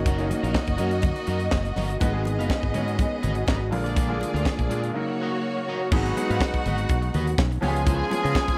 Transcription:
Already playing: fingered electric bass F#1, grand piano D#3 A#3 C#4 F#4, string section A#3 F#4 D#5
0.06 clean electric guitar F#4 A#4 D#5, kick, closed hi-hat, muted conga
0.18 grand piano D#3 A#3 C#4 D#4, closed hi-hat
0.30 muted clean electric guitar stroke, closed hi-hat, muted conga
0.43 fingered electric bass A#1, clean electric guitar F#4 A#4 F5, closed hi-hat
0.54 kick, snare, high conga
0.66 fingered electric bass F#1, muted clean electric guitar stroke, kick, closed hi-hat
0.77 fingered electric bass F#2, grand piano D#3 A#3 C#4 F#4, clean electric guitar F#4 A#4 D#5, closed hi-hat, muted conga
0.91 muted clean electric guitar stroke, closed hi-hat
1.02 muted clean electric guitar stroke, kick, closed hi-hat, muted conga, low conga
1.16 muted clean electric guitar stroke, closed hi-hat
1.27 fingered electric bass F#2, clean electric guitar F#4 A#4 D#5, closed hi-hat
1.40 muted clean electric guitar stroke, closed hi-hat
1.51 fingered electric bass F#1, kick, snare, high conga
1.65 muted clean electric guitar stroke, closed hi-hat
1.76 fingered electric bass G1, clean electric guitar F#4 A#4 D#5, snare, open hi-hat, high conga
1.90 muted clean electric guitar stroke, closed hi-hat
2.00 fingered electric bass G#1, grand piano D#3 G#3 B3 F#4, string section B3 G#4 D#5, clean electric guitar F#4 B4 D#5, kick, closed hi-hat, muted conga
2.12 grand piano D#3 G#3 B3 G#4
2.25 muted clean electric guitar stroke, closed hi-hat, muted conga
2.38 fingered electric bass F#1, clean electric guitar F#4 B4 F5, closed hi-hat
2.50 kick, snare, high conga
2.63 fingered electric bass G#1, muted clean electric guitar stroke, kick
2.73 fingered electric bass G#2, grand piano D#3 G#3 A#3 C#4, clean electric guitar F#4 B4 D#5, closed hi-hat, low conga
2.80 grand piano B3
2.88 muted clean electric guitar stroke, closed hi-hat
2.98 muted clean electric guitar stroke, kick, closed hi-hat, muted conga
3.11 muted clean electric guitar stroke
3.23 fingered electric bass G#1, clean electric guitar F#4 B4 D#5, closed hi-hat, low conga
3.35 muted clean electric guitar stroke, closed hi-hat
3.47 fingered electric bass G#1, clean electric guitar F#4 B4 D#5, kick, snare, high conga
3.62 muted clean electric guitar stroke
3.71 fingered electric bass A#1, grand piano D3 G#3 A#3 F4, string section A#3 G#4 D5, muted clean electric guitar stroke, open hi-hat, high conga
3.84 clean electric guitar F4 G#4 D5, closed hi-hat
3.96 clean electric guitar F4 G#4 D5, kick, closed hi-hat, muted conga
4.08 grand piano D3 G#3 A#3 F4
4.21 muted clean electric guitar stroke, closed hi-hat, muted conga
4.34 fingered electric bass D2, clean electric guitar F4 G#4 F5, closed hi-hat
4.45 kick, snare, high conga
4.59 fingered electric bass A#1, muted clean electric guitar stroke, kick, closed hi-hat
4.69 fingered electric bass A#2, grand piano D3 G#3 A#3 G#4, clean electric guitar F4 G#4 D5, closed hi-hat
4.83 muted clean electric guitar stroke, closed hi-hat
4.94 grand piano C#3 F#3 A#3 D#4, string section A#3 F#4 C#5, muted clean electric guitar stroke
5.09 muted clean electric guitar stroke
5.21 clean electric guitar F#4 A#4 D#5
5.33 muted clean electric guitar stroke
5.57 muted clean electric guitar stroke
5.68 clean electric guitar F#4 A#4 D#5
5.82 muted clean electric guitar stroke
5.91 fingered electric bass G#1, grand piano F#3 G#3 B3 D#4 G#4, horn section B3 D#4 F#4, clean electric guitar F#4 B4 D#5, string section F#4 F#5, kick, crash, muted conga
6.05 closed hi-hat
6.16 grand piano F#3 G#3 B3 D#4 G#4, muted clean electric guitar stroke, closed hi-hat, muted conga
6.30 fingered electric bass G#2, clean electric guitar F#4 B4 F5, closed hi-hat
6.41 kick, snare, high conga
6.54 muted clean electric guitar stroke, kick, closed hi-hat
6.66 fingered electric bass G#1, clean electric guitar F#4 B4 D#5, closed hi-hat, muted conga, low conga
6.78 muted clean electric guitar stroke, closed hi-hat
6.89 fingered electric bass B1, muted clean electric guitar stroke, kick, closed hi-hat, muted conga
7.02 muted clean electric guitar stroke, closed hi-hat
7.14 fingered electric bass D#2, clean electric guitar F#4 B4 D#5, closed hi-hat, low conga
7.27 muted clean electric guitar stroke, closed hi-hat
7.38 fingered electric bass B1, kick, snare, high conga
7.52 muted clean electric guitar stroke, closed hi-hat
7.61 fingered electric bass C#2, grand piano F3 G#3 B3 C#4 G4, horn section C#4 F4 G#4, clean electric guitar F4 B4 C#5, string section G#4 G#5, open hi-hat, high conga
7.68 grand piano G#4
7.75 muted clean electric guitar stroke, closed hi-hat
7.86 clean electric guitar F4 B4 C#5, kick, closed hi-hat, muted conga
8.10 grand piano F3 G#3 B3 C#4 G#4, muted clean electric guitar stroke, closed hi-hat, muted conga
8.23 fingered electric bass C#3, clean electric guitar F4 B4 D#5, closed hi-hat
8.35 kick, snare, high conga
8.48 muted clean electric guitar stroke, kick, closed hi-hat

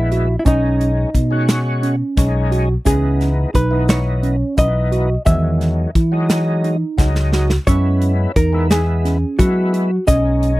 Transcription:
Already playing: fingered electric bass A#1, tonewheel organ G#3 B3 E4, hollow-body jazz guitar E4
0.12 tine electric piano F#4, closed hi-hat
0.39 hollow-body jazz guitar E4
0.45 fingered electric bass B1, tonewheel organ G#3 C#4 D#4, tine electric piano C#4, hollow-body jazz guitar D#4, kick, closed hi-hat, shaker
0.81 closed hi-hat
1.14 fingered electric bass B2, tine electric piano D#4, kick, closed hi-hat, shaker
1.31 tonewheel organ G#3 C#4 F#4
1.49 snare, closed hi-hat, shaker
1.83 tine electric piano C#4, closed hi-hat
2.17 fingered electric bass B1, tonewheel organ G#3 C#4 D#4, kick, snare, closed hi-hat, shaker
2.51 tine electric piano F#4, closed hi-hat
2.85 fingered electric bass C#2, tonewheel organ E3 B3 D#4, tine electric piano C#4, hollow-body jazz guitar G#4, kick, closed hi-hat, shaker
3.21 snare, closed hi-hat
3.54 fingered electric bass B1, tine electric piano D#4, hollow-body jazz guitar B4, kick, closed hi-hat, shaker
3.71 tonewheel organ E3 B3 D#4
3.89 hollow-body jazz guitar C#5, snare, closed hi-hat, shaker
4.23 tine electric piano C#4, closed hi-hat
4.57 fingered electric bass B1, tonewheel organ E3 B3 D#4, hollow-body jazz guitar D#5, kick, closed hi-hat, shaker
4.92 tine electric piano F#4, closed hi-hat
5.25 fingered electric bass E2, tine electric piano D#3, tonewheel organ D#3 F#3 G#3, hollow-body jazz guitar E5, kick, closed hi-hat, shaker
5.61 snare, closed hi-hat
5.95 fingered electric bass E3, tine electric piano E4, kick, closed hi-hat
6.12 tonewheel organ F#3 G#3 D#4
6.30 snare, closed hi-hat, shaker
6.64 tine electric piano D#4, closed hi-hat
6.98 fingered electric bass C#2, tonewheel organ F#3 G#3 D#4, kick, snare, shaker
7.15 snare
7.33 tine electric piano F#4, snare
7.50 snare
7.67 fingered electric bass F#2, tonewheel organ G#3 B3 E4, tine electric piano C#4, hollow-body jazz guitar C#5, kick, closed hi-hat, shaker
8.02 closed hi-hat
8.36 fingered electric bass E2, tine electric piano D#4, hollow-body jazz guitar A#4, kick, closed hi-hat, shaker
8.53 tonewheel organ G#3 B3 E4
8.71 hollow-body jazz guitar G#4, snare, closed hi-hat, shaker
9.05 tine electric piano C#4, snare, closed hi-hat
9.39 fingered electric bass F#3, tonewheel organ G#3 B3 E4, hollow-body jazz guitar F#4, kick, closed hi-hat, shaker
9.73 tine electric piano F#4, closed hi-hat
10.07 fingered electric bass B1, tonewheel organ G#3 C#4 D#4, tine electric piano C#4, hollow-body jazz guitar D#5, kick, closed hi-hat, shaker
10.43 closed hi-hat

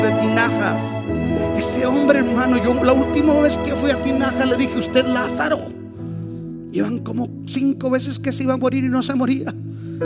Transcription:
Already playing: cello section A2, felt piano A2 E3 C#4 E4 A4, viola section A3 C#4, violin section E4 A4 E5
0.46 felt piano C#4
1.07 cello section E2, felt piano E2, viola section G#3 B3, violin section E4 B4 E5
1.15 felt piano E3
1.22 felt piano B3
1.30 felt piano E4
1.36 felt piano G#4
1.43 felt piano E5

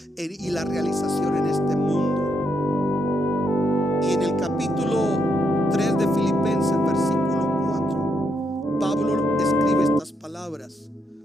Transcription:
0.39 tuba G1, trombone D3, euphonium G3, french horn section B3, cornet G4
1.94 cornet C5
2.43 trombone D3, euphonium G3, french horn section B3, cornet B4
3.47 cornet A4
4.46 tuba G1, trombone E3, euphonium G3, french horn section C4, cornet G4
5.96 cornet E4
8.61 tuba F#1, trombone D3, euphonium A3, french horn section D4, cornet C5

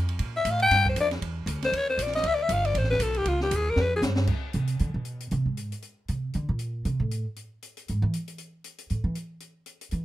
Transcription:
Already playing: upright bass F2
0.09 ride
0.19 upright bass A#2, kick, ride
0.37 alto saxophone E5
0.45 upright bass A2, kick, hi-hat pedal, ride
0.50 alto saxophone F5
0.60 alto saxophone G5, ride
0.71 upright bass G2, kick, snare, ride
0.86 alto saxophone C5, kick
0.96 upright bass F2, kick, hi-hat pedal, ride
1.00 alto saxophone D5
1.11 snare, ride
1.22 upright bass E2, kick, ride
1.46 upright bass D2, kick, hi-hat pedal, ride
1.62 alto saxophone C5, snare, ride
1.72 upright bass D#2, kick, ride
1.77 alto saxophone C#5
1.90 alto saxophone C5
1.98 upright bass A#1, kick, hi-hat pedal, ride
2.03 alto saxophone D5
2.07 snare
2.13 alto saxophone D#5, snare, ride
2.23 upright bass D2, kick, ride
2.27 alto saxophone E5
2.35 alto saxophone D5
2.43 alto saxophone E5
2.49 upright bass G1, alto saxophone F5, kick, hi-hat pedal, ride
2.65 alto saxophone D5, ride
2.74 upright bass A1, alto saxophone C5, kick, ride
2.84 snare
2.90 alto saxophone B4, snare
2.99 upright bass B1, alto saxophone A4, kick, hi-hat pedal, ride
3.14 alto saxophone G4, ride
3.25 upright bass C#2, alto saxophone F4, kick, ride
3.40 alto saxophone G4, snare
3.51 upright bass D#2, kick, hi-hat pedal, ride
3.56 alto saxophone G#4
3.70 alto saxophone A#4
3.76 upright bass F2, snare
3.81 alto saxophone B4
3.96 alto saxophone G#4
4.02 upright bass G2, snare, hi-hat pedal
4.16 snare
4.27 kick, crash
4.53 upright bass C3, closed hi-hat
4.67 closed hi-hat
4.79 upright bass D3, closed hi-hat
4.94 upright bass B2
5.05 closed hi-hat
5.20 closed hi-hat
5.31 upright bass C3, closed hi-hat
5.46 upright bass G#2
5.57 closed hi-hat
5.72 closed hi-hat
5.82 closed hi-hat
6.08 upright bass C3, closed hi-hat
6.34 upright bass D3, closed hi-hat
6.49 upright bass A#2
6.59 closed hi-hat
6.85 upright bass C3, closed hi-hat
7.00 upright bass A2
7.11 closed hi-hat
7.36 closed hi-hat
7.62 closed hi-hat
7.77 closed hi-hat
7.88 upright bass G#2, closed hi-hat
8.02 upright bass E3
8.14 closed hi-hat
8.28 closed hi-hat
8.38 closed hi-hat
8.64 closed hi-hat
8.78 closed hi-hat
8.90 upright bass A2, closed hi-hat
9.04 upright bass E3
9.15 closed hi-hat
9.40 closed hi-hat
9.66 closed hi-hat
9.81 closed hi-hat
9.91 upright bass E3, closed hi-hat

